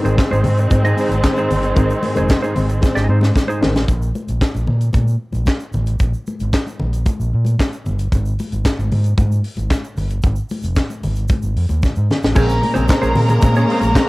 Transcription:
Already playing: D#3 G#3 C4
0.02 G#1 D#3 G#3 C4 G#4 C5, closed hi-hat, shaker
0.07 D#4
0.15 G#3 C4, kick, snare, closed hi-hat, muted conga, shaker
0.20 clap
0.29 G#1 G#2 G#4 C5, high conga, shaker
0.34 D#4
0.44 G#2 G#3 C4, open hi-hat, muted conga, low conga, shaker
0.57 muted clean electric guitar stroke, closed hi-hat, shaker
0.69 G#2 G#3 C4, muted clean electric guitar stroke, kick, closed hi-hat, muted conga, high conga, shaker
0.83 G#2 D#4 G#4 D#5, shaker
0.97 G#3 C4 D#4 G#4 C5, open hi-hat, muted conga, shaker
1.09 G#1, muted clean electric guitar stroke, closed hi-hat, high conga, shaker
1.23 G#3 C4, muted clean electric guitar stroke, kick, snare, clap, closed hi-hat, shaker
1.37 G#2 D#4 G#4 C5, shaker
1.49 G1 G#3 C4, open hi-hat, low conga, shaker
1.63 muted clean electric guitar stroke, closed hi-hat, shaker
1.75 G#1 D#3 G#3 C4 D#4 G#4, kick, closed hi-hat, shaker
1.80 C5
1.90 muted clean electric guitar stroke, shaker
2.03 G#2, muted clean electric guitar stroke, open hi-hat, muted conga, high conga
2.15 F1 D#3 G#3 C4 G#4 C5, closed hi-hat, shaker
2.19 D#4
2.28 G#3 C4, muted clean electric guitar stroke, kick, snare, clap, closed hi-hat, muted conga, shaker
2.42 G#2 D#4 G#4 C5, high conga, shaker
2.55 G#1 G#3 C4, open hi-hat, low conga, shaker
2.69 muted clean electric guitar stroke, closed hi-hat, shaker
2.81 G#3 C4, muted clean electric guitar stroke, kick, snare, high conga, shaker
2.95 G#1 G#2 D#4 G#4 D#5, snare, shaker
3.09 G#2 G#3 C4 D#4 G#4 C5
3.21 muted clean electric guitar stroke, snare, high conga, shaker
3.35 G#3 C4, muted clean electric guitar stroke, kick, snare, shaker
3.47 G#2 D#4 G#4 C5, shaker
3.61 A1 D#3 G#3 C4, muted clean electric guitar stroke, snare, low conga
3.76 muted clean electric guitar stroke, snare, shaker
3.88 A#1, kick, closed hi-hat, muted conga, shaker
4.02 shaker
4.15 high conga, shaker
4.28 A#1, closed hi-hat, shaker
4.41 kick, snare, clap, closed hi-hat, muted conga, shaker
4.55 A#1, high conga, shaker
4.67 A#2, low conga
4.81 closed hi-hat, shaker
4.93 A#2, kick, closed hi-hat, high conga, shaker
5.08 shaker
5.32 A#1, closed hi-hat, high conga, shaker
5.46 kick, snare, clap, closed hi-hat, muted conga, shaker
5.60 shaker
5.73 A1, muted conga, low conga, shaker
5.86 closed hi-hat, shaker
5.99 A#1, kick, closed hi-hat, muted conga, shaker
6.13 shaker
6.27 high conga, shaker
6.40 G#1, closed hi-hat, shaker
6.53 kick, snare, clap, closed hi-hat, muted conga, shaker
6.67 high conga, shaker
6.79 A#1, muted conga, low conga
6.93 closed hi-hat, shaker
7.06 kick, closed hi-hat, muted conga, high conga, shaker
7.20 A#1, shaker
7.34 A#2
7.45 closed hi-hat, high conga, shaker
7.59 kick, snare, clap, closed hi-hat, shaker
7.72 shaker
7.86 G1, low conga, shaker
7.99 closed hi-hat, shaker
8.12 G#1, kick, closed hi-hat, muted conga, shaker
8.26 shaker
8.39 open hi-hat, muted conga, high conga, shaker
8.52 G#1, closed hi-hat, shaker
8.65 kick, snare, clap, closed hi-hat, muted conga, shaker
8.79 G#1, high conga, shaker
8.92 G#2, open hi-hat, muted conga, low conga
9.04 closed hi-hat, shaker
9.18 G#2, kick, closed hi-hat, muted conga, high conga, shaker
9.32 shaker
9.44 open hi-hat
9.57 G#1, closed hi-hat, high conga, shaker
9.70 kick, snare, clap, closed hi-hat, muted conga, shaker
9.84 shaker
9.97 G1, open hi-hat, low conga, shaker
10.10 closed hi-hat, shaker
10.22 G#1, kick, closed hi-hat, shaker
10.36 shaker
10.49 open hi-hat, high conga, shaker
10.62 F1, closed hi-hat, shaker
10.75 kick, snare, clap, closed hi-hat, shaker
10.90 high conga, shaker
11.03 G#1, open hi-hat, low conga, shaker
11.16 closed hi-hat, shaker
11.28 kick, closed hi-hat, muted conga, high conga, shaker
11.42 G#1, shaker
11.56 F2, open hi-hat
11.69 D#2, closed hi-hat, high conga, shaker
11.82 kick, snare, shaker
11.96 G#2, shaker
12.11 snare, low conga
12.23 A1, snare, shaker
12.35 A#1 C#3 G#3 A#3 C4 C#4 G#4 A#4 C5 A#5, kick, crash, shaker
12.49 muted clean electric guitar stroke, shaker
12.61 A#2, muted clean electric guitar stroke, open hi-hat, high conga
12.74 A#1 C#3 G#3 C4 C#4 G#4 C5, closed hi-hat, shaker
12.87 G#3 C4, muted clean electric guitar stroke, kick, snare, clap, closed hi-hat, muted conga, shaker
13.02 A#1 A#2 C#4 G#4 C5, shaker
13.14 A#2 G#3 C4, muted clean electric guitar stroke, open hi-hat, muted conga, low conga
13.28 muted clean electric guitar stroke, closed hi-hat, low conga, shaker
13.41 A#2 G#3 C4, muted clean electric guitar stroke, kick, closed hi-hat, high conga, shaker
13.54 A#2 G#4 C#5, shaker
13.58 C#4
13.67 G#3 C4 C#4, open hi-hat
13.71 G#4 C5
13.81 A#1, muted clean electric guitar stroke, closed hi-hat, high conga, shaker
13.95 G#3 C4, muted clean electric guitar stroke, kick, snare, clap, closed hi-hat, shaker

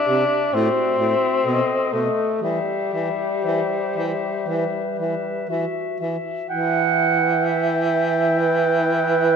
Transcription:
Already playing: D4
0.07 C3 G4 E5
0.53 A2 C4 F#4 E5
0.98 A2 F#4 E5
1.43 B2 A4 D#5
1.90 B2 A3 A4 D#5
2.41 E3 G3 G4 E5
2.93 E3 G4 E5
3.43 E3 C5 E5
3.96 E3 E5
4.47 E3 B4 E5
4.99 E3 E5
5.49 E3 F#4 E5
6.00 E3 E5
6.49 E3 E4 F#5 G5
7.45 E5
8.38 B4

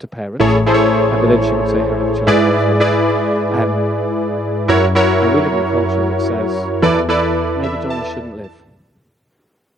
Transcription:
0.40 A1 A2 E4 G#4 A4 C#5
0.66 E4 G#4 A4 C5
0.74 C#5
2.27 G#2 E4 G#4 B4 D5
2.80 E4 G#4 B4 D5
4.68 F#2 E4 F#4 A#4 C#5
4.95 E4 F#4 A#4 C#5
6.82 E2 E3 E4 A4 B4 D5
7.09 E4 A4 B4 D5
7.63 E5
7.90 A5
8.44 A5

